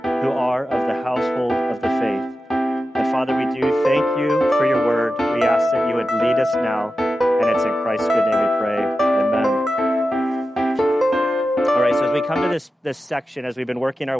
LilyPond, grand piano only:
\new Staff \with { instrumentName = "Grand piano" } { \time 4/4 \key d \dorian \tempo 4 = 134 <b e' g'>4 r8 <b e' g'>8 r8 <b e' a'>8 r16 <b e' g'>8 r16 | <c' e' g'>4 r8 <c' e' g'>8 r8 <c' e' g'>8 r16 <c' e' g'>8 r16 | <d' f' a'>8 r16 <d' f' a'>8 r8 <d' f' a'>8 r16 <d' f' a'>8 r8 <d' f' a'>16 r16 | <b e' a'>8 r16 <b e' a'>8 r8 <b e' b'>8 r16 <b e' b'>8 r8 <b e' a'>16 r16 |
<b e' g'>8 r16 <b e' a'>8 r8 <b e' a'>8 r16 <b e' g'>8 r8 <b e' g'>16 r16 | <c' e' g'>8 r16 <c' e' g'>8 r8 <c' e' a'>8 r16 <c' e' g'>8 r8 <c' e' g'>16 r16 | <d' f' a'>8 r16 <d' f' c''>8 r8 <d' f' a'>8 r16 <d' f' a'>8 r8 <d' f' a'>16 r16 | }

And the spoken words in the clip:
who are of the household of the faith. And Father, we do thank you for your word. We ask that you would lead us now, and it's in Christ's good name we pray. Amen. All right, so as we come to this, this section, as we've been working our